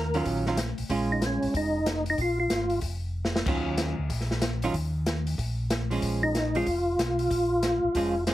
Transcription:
Already playing: D#2 A#4
0.14 D#3 F#3 C#4 F4, open hi-hat
0.25 A#1, kick, open hi-hat
0.46 D#3 F#3 C#4 F4, snare
0.57 snare, closed hi-hat
0.78 A#1, open hi-hat
0.89 A#1 G#3 C#4 F4, kick, open hi-hat
1.12 D#4
1.22 snare, closed hi-hat
1.26 C#4
1.42 A#1, open hi-hat
1.54 F1 D#4, kick, open hi-hat
1.86 snare, closed hi-hat
2.06 open hi-hat
2.10 D#4
2.18 A#1 F4, kick, open hi-hat
2.40 F4
2.50 G#1, snare, closed hi-hat
2.70 open hi-hat
2.81 F1, kick, open hi-hat
3.25 snare
3.36 snare
3.46 D#2 D#3 F#3 C#4 F4, kick, crash
3.78 snare, closed hi-hat
3.98 D2
4.09 A#1, kick, open hi-hat
4.21 snare
4.31 snare
4.42 snare, closed hi-hat
4.62 D#3 F#3 C#4 F4, open hi-hat
4.74 D#2, kick, open hi-hat
5.06 snare, closed hi-hat
5.27 open hi-hat
5.38 A#1, kick, open hi-hat
5.70 snare, closed hi-hat
5.90 F3 G#3 C#4, open hi-hat
6.02 A#1, kick, open hi-hat
6.23 D#4
6.35 snare, closed hi-hat
6.55 F3 G#3 C#4 F4, open hi-hat
6.66 F1, kick, open hi-hat
6.98 B1, snare, closed hi-hat
7.19 open hi-hat
7.30 A#1, kick, open hi-hat
7.63 snare, closed hi-hat
7.83 A#1
7.94 F1 F3 G#3 C#4, kick, open hi-hat
8.27 F3 G#3 C#4, snare, closed hi-hat

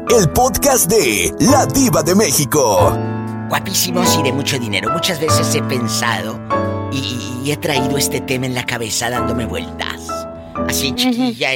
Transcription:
Already playing: E2 A3 B3 E4 A4 B4 E5
0.07 E2 D5 D6
0.33 B3
0.56 E4
0.80 B3
1.03 G#3
1.27 E4
1.48 A2 A3 C4 E4 C5 A5 C6
2.77 A2 B3 D4 F4 A4 F5 A5
4.04 G#2 B3 D4 E4 B4 G#5 B5
4.87 E5 E6
5.28 A2 A3 C4 E4 D5 D6
6.50 G2 A3 E4 C#5 A5 C#6
7.75 F2 A3 D4 A4 F5 A5
9.16 E2 A3 C4 E4 E5 C6 E6
10.09 E5 E6
10.55 E2 G#3 B3 E4 D5 D6

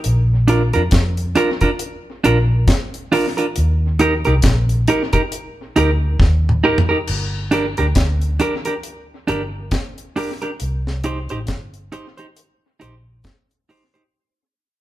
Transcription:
0.04 A#1, closed hi-hat
0.48 D4 F4 A#4, closed hi-hat
0.73 F2 D4 F4 A#4, closed hi-hat
0.91 F2, kick, snare, closed hi-hat
1.17 closed hi-hat
1.35 D4 F4 A#4, closed hi-hat
1.61 D4 F4 A#4, kick, closed hi-hat
1.79 closed hi-hat
2.24 A#1 D4 F4 A#4, closed hi-hat
2.68 kick, snare, closed hi-hat
2.94 closed hi-hat
3.12 D4 F4 A#4, open hi-hat
3.37 D4 F4 A#4, closed hi-hat
3.56 D#2, closed hi-hat
3.99 D#4 G4 A#4, closed hi-hat
4.25 C2 D#4 G4 A#4, closed hi-hat
4.42 A#1, kick, snare, closed hi-hat
4.69 closed hi-hat
4.88 D#4 G4 A#4, closed hi-hat
5.13 D#4 G4 A#4, kick, closed hi-hat
5.32 closed hi-hat
5.76 D2 D#4 G4 A#4, closed hi-hat
6.20 D#2, kick, snare
6.49 mid tom
6.64 D#4 G4 A#4
6.78 floor tom
6.89 D#4 G4 A#4
7.07 G1, crash
7.51 D4 G4 A#4, closed hi-hat
7.77 D2 D4 G4 A#4, closed hi-hat
7.95 D2, kick, snare, closed hi-hat
8.21 closed hi-hat
8.40 D4 G4 A#4, closed hi-hat
8.65 D4 G4 A#4, closed hi-hat
8.83 closed hi-hat
9.27 G1 D4 G4 A#4, closed hi-hat
9.71 kick, snare, closed hi-hat
9.98 closed hi-hat
10.16 D4 G4 A#4, open hi-hat
10.42 D4 G4 A#4, closed hi-hat
10.60 C2, closed hi-hat
10.87 snare
11.04 D#4 G4 C5, closed hi-hat
11.29 A1 D#4 G4 C5, closed hi-hat
11.47 G1, kick, snare, closed hi-hat
11.74 closed hi-hat
11.92 D#4 G4 C5, closed hi-hat
12.17 D#4 G4 C5, closed hi-hat
12.37 closed hi-hat
12.80 A#1 D#4 G4 C5, closed hi-hat
13.24 kick, snare, closed hi-hat
13.51 closed hi-hat
13.69 D#4 G4 C5, open hi-hat
13.94 D#4 G4 C5, closed hi-hat

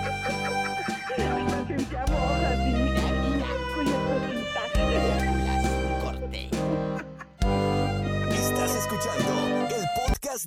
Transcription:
Already playing: G1 G5
0.28 D3 G3 B3, snare
0.88 snare
1.17 D2 D3 G3 B3, snare
1.41 F1
1.48 snare
1.64 G1
1.78 snare
1.86 B1
2.00 G5
2.07 C2 D#3 G3 C4 F5, kick, ride
2.68 F5
2.73 D#5
2.96 D#3 G3 C4, snare, ride
3.41 B4
3.85 D#3 G3 C4, snare, ride
4.07 C5
4.23 D#5
4.29 D5
4.73 C2 D#3 G3 C4 D#5, kick, ride
4.95 F5
5.11 G#5
5.18 G5, ride
5.64 D#3 G3 C4, snare, ride
6.52 D#3 G3 C4, snare, ride
7.40 G1 D3 G3 B3 F5, kick, ride
7.49 G5
7.57 F5
7.66 G5
7.75 F5
7.83 G5
7.90 F5
8.01 D#5 F5
8.09 D#5
8.30 D3 G3 B3, snare, ride
8.71 B4
9.16 D3 G3 D5, snare, ride
9.20 B3
9.25 C5
9.34 D5
9.38 D#5
9.55 G5
9.61 F5
10.05 G1 D3 G3 B3 G5, kick, ride

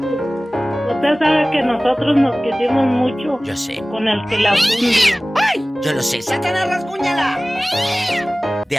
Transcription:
Already playing: C#3
0.02 C5
0.19 F3 G#3 C#4 A#4
0.53 G#2 C#4 F4 G#4
0.73 C#5
0.89 F3 G#3 C#4 F5
1.25 D#3 C#5 D#5 G#5
1.44 G5
1.61 G3 A#3 C#4 F5
1.80 D#5
1.97 A#2
2.17 F5
2.32 G3 A#3 C#4 D#5
2.52 G5
2.68 G#2 G#4 C#5 F5
3.05 F3 G#3 C#4
3.40 C#3
3.77 F3 G#3 C#4
4.13 G#2
4.50 D#3 G#3 C4
4.85 D#2
5.21 D#3 G#3 C4
5.55 C#3
5.75 C5
5.91 F3 G#3 C#4 A#4
6.27 G#2 C#4 F4 G#4
6.47 C#5
6.63 F3 G#3 C#4 F5
6.99 C#3 C#5 F5 G#5
7.20 F#5
7.35 F3 G#3 C#4 F5
7.55 F#5
7.72 G#2 G#4 C#5 F5
7.92 F#5
8.08 F3 G#3 C#4 F5
8.27 F5
8.43 G#2 G#4 C5 D#5

